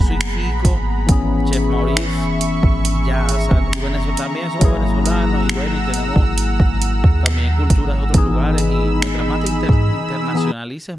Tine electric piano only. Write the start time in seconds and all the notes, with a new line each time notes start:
Already playing: F#3 A#3 B3 G#4
1.07 E3 B3 C#4
1.12 G#4
4.59 F#3 A#3 E4
4.64 G#4
8.12 E3 B3 D#4
8.18 G#4
10.34 E3 B3 D#4 G#4